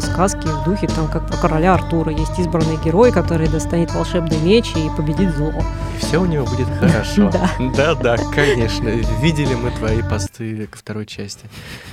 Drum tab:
TB |x-x-x-x---x-x-x-|x-x-x-x---x-x-x-|x-x-x-x---x-x-x-|
SD |----o-------o---|----o-------o---|----o-------o---|
FT |o-------o--o-o-o|o-------o--o-o-o|o-------o--o-o-o|
BD |----------o-----|o---------o-----|----------o---o-|